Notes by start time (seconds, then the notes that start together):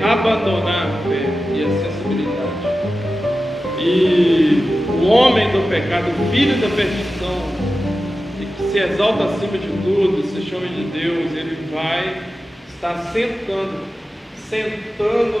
0.04 F2 C4 G#4
0.24 D4 A#4
0.43 G2 F4 D5
0.64 D#4 C5
0.83 G#2 D4 A#4
1.05 A#3 G4
1.24 F2 C4 G#4
1.45 A#3 G4
1.64 G2 D4 B4
1.85 D#4 C5
2.05 G3 C4 G#4
2.26 D4 B4
2.44 F2 D#4 C5
2.64 F4 D5
2.83 G#2 G#4 F5
3.05 G4 D#5
3.23 C3 F4 D5
3.64 D3 D#4 C5
3.85 D4 B4
4.04 D#3 D4 A#4
4.26 C4 G#4
4.47 G3 G#3 F4
4.68 A#3 G4
4.88 F2 C4 G#4
5.09 D4 A#4
5.31 G2
5.53 D#4 C5
5.74 G#2 D4 A#4
6.18 G2 C4 G#4
6.41 A#3 G4
6.63 F2 G#3 F4
6.86 G3 D#4
7.10 F3
7.34 F3 D4
7.59 G2 D#3 C4
7.84 F3 D4
8.09 C3
8.33 G3 D#4
8.59 D#3 C4 G4
8.88 G#3 F4
9.13 A#2 F3 D4
9.42 G3 D#4
9.70 G2 F3 D4
10.30 G3
10.57 C3
10.74 G3
10.91 C4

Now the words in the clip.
abandonar a fé e a sensibilidade. E o homem do pecado, o filho da perdição, que se exalta acima de tudo, se chama de Deus, ele vai estar sentando, sentando